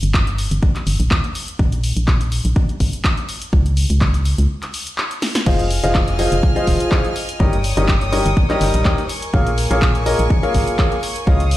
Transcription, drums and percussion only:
0.03 closed hi-hat
0.14 kick, clap
0.27 closed hi-hat
0.38 open hi-hat
0.51 closed hi-hat
0.63 kick
0.76 clap, closed hi-hat
0.87 open hi-hat
1.00 closed hi-hat
1.11 kick, clap
1.24 closed hi-hat
1.35 open hi-hat
1.48 closed hi-hat
1.59 kick
1.72 closed hi-hat
1.84 open hi-hat
1.97 closed hi-hat
2.08 kick, clap
2.21 closed hi-hat
2.32 open hi-hat
2.45 closed hi-hat
2.56 kick
2.69 closed hi-hat
2.80 kick, open hi-hat
2.93 closed hi-hat
3.04 kick, clap
3.17 closed hi-hat
3.29 open hi-hat
3.42 closed hi-hat
3.53 kick
3.66 closed hi-hat
3.77 open hi-hat
3.90 closed hi-hat
4.01 kick, clap
4.14 closed hi-hat
4.25 open hi-hat
4.38 closed hi-hat
4.63 clap, closed hi-hat
4.74 open hi-hat
4.87 closed hi-hat
4.98 clap
5.11 closed hi-hat
5.22 snare, open hi-hat
5.35 snare, closed hi-hat
5.46 kick, crash
5.59 closed hi-hat
5.71 open hi-hat
5.84 closed hi-hat
5.95 kick, clap
6.08 closed hi-hat
6.19 open hi-hat
6.32 closed hi-hat
6.43 kick
6.56 closed hi-hat
6.67 kick, open hi-hat
6.80 closed hi-hat
6.92 kick, clap
7.05 closed hi-hat
7.16 open hi-hat
7.29 closed hi-hat
7.40 kick
7.53 closed hi-hat
7.64 open hi-hat
7.77 closed hi-hat
7.88 kick, clap
8.01 closed hi-hat
8.13 open hi-hat
8.26 closed hi-hat
8.37 kick
8.50 clap, closed hi-hat
8.61 open hi-hat
8.74 closed hi-hat
8.85 kick, clap
8.98 closed hi-hat
9.09 open hi-hat
9.22 closed hi-hat
9.34 kick
9.47 closed hi-hat
9.58 open hi-hat
9.71 closed hi-hat
9.82 kick, clap
9.95 closed hi-hat
10.06 open hi-hat
10.19 closed hi-hat
10.30 kick
10.43 closed hi-hat
10.54 kick, open hi-hat
10.68 closed hi-hat
10.79 kick, clap
10.92 closed hi-hat
11.03 open hi-hat
11.16 closed hi-hat
11.27 kick
11.40 closed hi-hat
11.51 open hi-hat

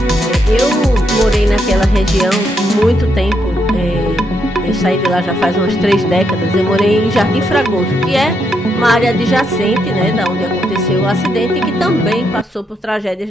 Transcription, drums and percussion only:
0.09 open hi-hat, tambourine, low woodblock
0.22 maracas
0.34 kick, snare, clap, tambourine, low woodblock, maracas
0.46 snare, maracas
0.59 open hi-hat, tambourine
0.71 low woodblock, maracas
0.84 kick, tambourine, maracas
0.96 low woodblock, maracas
1.09 snare, open hi-hat, tambourine
1.21 maracas
1.33 kick, snare, clap, tambourine, low woodblock, maracas
1.47 maracas
1.58 open hi-hat, tambourine, low woodblock
1.70 maracas
1.83 kick, tambourine, maracas
1.95 low woodblock, maracas
2.08 snare, open hi-hat, tambourine
2.20 snare, low woodblock, maracas
2.32 snare, clap, tambourine, maracas
2.45 snare, maracas
2.57 snare, open hi-hat, tambourine, low woodblock
2.70 snare, maracas
2.82 low woodblock
3.32 low woodblock
3.69 low woodblock
4.19 low woodblock
4.56 low woodblock
5.05 low woodblock
5.42 low woodblock
5.92 low woodblock
6.29 low woodblock
6.79 low woodblock
7.16 low woodblock
7.66 low woodblock
8.03 low woodblock
8.52 low woodblock
8.90 low woodblock
9.39 low woodblock
9.76 low woodblock
10.26 low woodblock
10.63 low woodblock
10.76 low woodblock
11.25 low woodblock
11.62 low woodblock
12.12 low woodblock

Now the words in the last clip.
É, eu morei naquela região muito tempo. É, eu saí de lá já faz umas três décadas. Eu morei em Jardim Fragoso, que é uma área adjacente, né, da onde aconteceu o acidente e que também passou por tragédias